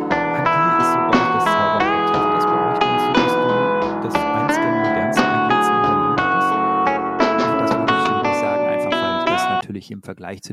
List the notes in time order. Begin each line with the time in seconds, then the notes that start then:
Already playing: A1 A2 D3 F#3
0.10 E1 E2 D4, kick, closed hi-hat
0.44 E3 E4, closed hi-hat
0.78 B2, closed hi-hat
1.12 E3 F#4, snare, closed hi-hat
1.45 G#3 E4, closed hi-hat
1.80 E3 G#4, kick, closed hi-hat
2.14 B1, kick, closed hi-hat
2.47 E3, closed hi-hat
2.81 B2 G#4, closed hi-hat
3.15 E3 B4, snare, closed hi-hat
3.49 G#3, closed hi-hat
3.82 E3, kick, closed hi-hat
4.15 D1 D2 D4, kick, closed hi-hat
4.49 D3 E4, closed hi-hat
4.82 A2, closed hi-hat
5.16 D3 F#4, snare, closed hi-hat
5.50 F#3 G#4, closed hi-hat
5.83 D3, kick, closed hi-hat
6.17 F#1 F#2 F#4, kick, closed hi-hat
6.51 A3, closed hi-hat
6.85 C#3 C#4, closed hi-hat
7.19 A3 E4, snare
7.38 snare
7.53 C#4
7.71 mid tom
7.87 A3 F#4, mid tom
8.05 floor tom
8.22 B2 D4
8.56 F#3
8.92 B2 E4
9.26 F#3 F#4